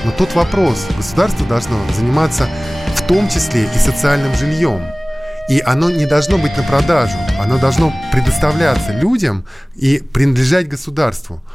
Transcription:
0.00 0.10 D2 medium
0.00 0.41 G2 medium
0.00 1.40 D3 medium
0.00 0.29 F3 medium
0.00 0.91 F3 soft
0.00 0.17 A#3 medium
0.00 0.30 A#3 medium
0.00 0.29 D4 medium
0.00 1.15 D4 medium
0.00 0.28 G4 medium
0.00 0.39 C5 medium
0.17 0.30 G#3 medium
0.17 open hi-hat medium
0.29 0.42 F3 soft
0.29 0.66 A#3 medium
0.29 0.43 A#3 soft
0.29 0.42 D4 soft
0.29 0.42 G4 medium
0.41 0.84 G1 medium
0.41 2.39 G2 medium
0.41 0.79 G2 medium
0.41 0.79 D3 medium
0.41 0.80 F3 medium
0.41 0.80 A#3 medium
0.41 0.79 D4 medium
0.41 0.78 G4 medium
0.41 0.88 A#4 medium
0.41 kick loud
0.41 closed hi-hat medium
0.66 1.64 A#3 medium
0.66 open hi-hat medium
0.79 1.14 F3 soft
0.79 1.15 A#3 soft
0.79 1.16 D4 soft
0.79 1.16 G4 soft
0.90 1.12 A#1 medium
0.90 2.44 F3 medium
0.90 kick medium
0.90 snare medium
0.90 closed hi-hat medium
1.15 1.37 A#1 medium
1.15 1.63 F3 medium
1.15 1.65 A#3 medium
1.15 1.28 C4 medium
1.15 1.66 D4 medium
1.15 1.67 G4 medium
1.15 open hi-hat medium
1.28 1.88 D4 medium
1.39 1.61 G2 loud
1.39 2.38 D3 medium
1.39 kick loud
1.39 closed hi-hat medium
1.64 1.90 D2 medium
1.64 1.88 F3 medium
1.64 2.14 A#3 medium
1.64 1.89 A#3 medium
1.64 1.90 D4 medium
1.64 1.91 G4 medium
1.64 open hi-hat medium
1.89 2.10 C2 medium
1.89 2.26 F3 medium
1.89 2.27 A#3 medium
1.89 2.66 D4 medium
1.89 2.25 D4 medium
1.89 2.24 G4 medium
1.89 kick medium
1.89 snare loud
1.89 closed hi-hat medium
2.13 2.35 A#1 medium
2.13 2.62 A#3 medium
2.13 open hi-hat medium
2.26 2.39 F3 soft
2.26 2.38 A#3 soft
2.26 2.38 D4 medium
2.26 2.38 G4 soft
2.38 2.80 D#2 loud
2.38 4.35 D#3 medium
2.38 2.75 D#3 medium
2.38 2.76 G3 medium
2.38 2.76 A#3 medium
2.38 2.76 D4 medium
2.38 2.74 G4 medium
2.38 2.87 D5 loud
2.38 kick loud
2.38 closed hi-hat medium
2.63 2.75 G#3 medium
2.63 open hi-hat medium
2.75 3.60 A#3 medium
2.75 3.11 A#3 soft
2.75 3.12 D4 soft
2.75 3.12 G4 soft
2.87 3.08 G2 medium
2.87 3.36 G3 medium
2.87 3.13 D5 loud
2.87 kick loud
2.87 snare loud
2.87 closed hi-hat medium
3.11 3.33 A#2 loud
3.11 3.60 G3 medium
3.11 3.61 A#3 medium
3.11 3.62 D4 medium
3.11 3.63 G4 medium
3.11 3.37 F5 medium
3.11 open hi-hat medium
3.36 3.57 D#3 loud
3.36 4.89 G3 medium
3.36 5.79 D#5 medium
3.36 kick loud
3.36 closed hi-hat medium
3.60 4.03 A#2 medium
3.60 3.84 G3 medium
3.60 3.72 G#3 medium
3.60 3.85 A#3 medium
3.60 3.86 D4 medium
3.60 3.87 G4 medium
3.60 open hi-hat medium
3.72 4.08 A#3 medium
3.85 4.22 G3 medium
3.85 4.23 A#3 medium
3.85 4.21 G4 medium
3.85 kick loud
3.85 snare medium
3.85 closed hi-hat medium
4.09 4.89 A#3 medium
4.09 open hi-hat medium
4.22 4.36 A#3 soft
4.22 4.35 D4 medium
4.22 4.35 G4 medium
4.33 kick loud
4.33 crash medium
5.83 6.31 D5 medium
6.30 6.52 G1 loud
6.30 8.25 G2 medium
6.30 7.77 D4 medium
6.30 7.25 F5 medium
6.30 kick loud
6.30 crash loud
6.55 6.87 G1 loud
6.55 7.04 A#3 medium
6.55 clap medium
6.55 open hi-hat medium
6.79 7.28 F3 medium
6.79 kick loud
6.79 snare loud
6.79 clap loud
6.79 closed hi-hat medium
7.04 7.26 G1 medium
7.04 7.53 A#3 medium
7.04 open hi-hat medium
7.28 7.50 G2 loud
7.28 8.74 F3 medium
7.28 7.79 F5 medium
7.28 kick loud
7.28 closed hi-hat medium
7.53 7.95 F2 medium
7.53 8.02 A#3 medium
7.53 open hi-hat medium
7.76 7.90 C4 medium
7.76 8.23 G5 loud
7.76 kick loud
7.76 snare loud
7.76 clap loud
7.76 closed hi-hat medium
7.90 8.26 D4 medium
8.02 8.50 A#3 medium
8.02 open hi-hat medium
8.25 8.48 G1 loud
8.25 9.03 G2 medium
8.25 9.03 D4 medium
8.25 8.92 F5 loud
8.25 kick loud
8.25 closed hi-hat medium
8.50 8.83 G1 loud
8.50 9.00 A#3 medium
8.50 clap medium
8.50 open hi-hat medium
8.75 9.03 F3 medium
8.75 kick loud
8.75 snare loud
8.75 clap loud
8.75 closed hi-hat medium
8.92 9.03 D#5 loud

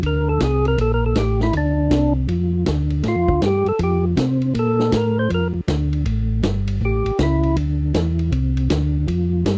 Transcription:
0.03 0.39 D2 medium
0.03 0.28 A#4 medium
0.03 kick soft
0.03 ride medium
0.29 0.41 A4 medium
0.40 0.77 C2 medium
0.40 kick soft
0.40 snare medium
0.40 hi-hat pedal medium
0.40 ride medium
0.44 0.66 G#4 medium
0.65 0.79 A#4 loud
0.65 ride soft
0.78 1.15 A#1 medium
0.78 0.92 A4 medium
0.78 kick soft
0.78 ride medium
0.94 1.04 A#4 medium
1.06 1.17 A4 medium
1.15 1.52 A1 loud
1.15 1.41 G4 medium
1.15 kick soft
1.15 snare medium
1.15 hi-hat pedal medium
1.15 ride medium
1.40 1.54 E4 medium
1.40 snare soft
1.53 1.90 D2 medium
1.53 kick soft
1.53 ride medium
1.57 2.13 D4 medium
1.91 2.27 C2 medium
1.91 kick soft
1.91 snare medium
1.91 hi-hat pedal medium
1.91 ride medium
2.28 2.65 F2 medium
2.28 kick soft
2.28 ride medium
2.66 3.03 D2 medium
2.66 kick soft
2.66 snare medium
2.66 hi-hat pedal medium
2.66 ride medium
2.90 ride soft
3.03 3.16 A2 medium
3.03 kick soft
3.03 snare soft
3.03 ride medium
3.08 3.41 F4 medium
3.16 3.29 F2 medium
3.28 3.40 D2 medium
3.28 kick medium
3.42 3.64 G2 medium
3.42 kick soft
3.42 snare medium
3.42 hi-hat pedal medium
3.42 ride medium
3.46 3.67 G4 medium
3.65 3.72 G2 soft
3.65 3.80 A4 loud
3.65 ride soft
3.79 4.16 F2 medium
3.79 kick soft
3.79 ride medium
3.83 4.05 G4 medium
4.17 4.53 C3 medium
4.17 kick soft
4.17 snare medium
4.17 hi-hat pedal medium
4.17 ride medium
4.42 ride soft
4.54 4.91 A#2 medium
4.54 kick soft
4.54 ride medium
4.59 4.92 A4 medium
4.79 snare soft
4.92 5.29 A2 medium
4.92 kick soft
4.92 snare medium
4.92 hi-hat pedal medium
4.92 ride medium
4.97 5.18 A#4 medium
5.19 5.31 C5 loud
5.30 5.53 F2 medium
5.30 kick soft
5.30 ride medium
5.34 5.48 A#4 medium
5.54 5.61 F2 soft
5.68 6.04 D2 medium
5.68 kick soft
5.68 snare medium
5.68 hi-hat pedal medium
5.68 ride medium
5.93 ride soft
6.05 6.42 A1 medium
6.05 kick soft
6.05 ride medium
6.43 6.80 G1 medium
6.43 kick soft
6.43 snare medium
6.43 hi-hat pedal medium
6.43 ride medium
6.67 ride medium
6.81 7.03 A1 medium
6.81 kick soft
6.85 7.18 G4 medium
7.05 7.12 A1 soft
7.05 ride soft
7.19 7.56 C#2 loud
7.19 kick soft
7.19 snare medium
7.19 hi-hat pedal medium
7.19 ride medium
7.23 7.56 E4 medium
7.43 ride soft
7.56 7.93 D2 medium
7.56 kick soft
7.56 ride medium
7.94 8.31 E2 medium
7.94 kick soft
7.94 snare medium
7.94 hi-hat pedal medium
7.94 ride medium
8.19 ride soft
8.32 8.69 C2 medium
8.32 kick soft
8.32 ride medium
8.57 ride medium
8.70 9.07 D2 loud
8.70 kick soft
8.70 snare medium
8.70 hi-hat pedal medium
8.70 ride medium
9.08 9.45 F2 medium
9.08 kick soft
9.08 ride medium
9.46 9.57 G2 medium
9.46 kick soft
9.46 snare medium
9.46 hi-hat pedal medium
9.46 ride medium

